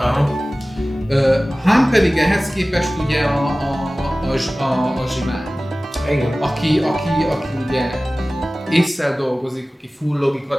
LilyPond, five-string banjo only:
\new Staff \with { instrumentName = "Five-string banjo" } { \time 4/4 \key d \mixolydian \tempo 4 = 243 r1 | r1 | r1 | a8 e'8 a8 e'8 g'8 e'8 a8 cis'8 |
g8 e'8 g8 e'8 g8 b8 e'8 g8 | c'8 e'8 g'8 c'8 e'8 g8 e'8 g'8 | a8 d'8 a8 d'8 a8 d'8 d'8 a8 | g8 d'8 b8 d'8 g'8 b8 g'8 g8 |
c'4 g'8 c'8 e'8 g8 e'8 g'8 | }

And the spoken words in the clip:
Aha. Ö, Han pedig ehhez képest ugye a, a, a, a, a zsivány Igen. aki, aki, aki ugye észszel dolgozik, aki full logika.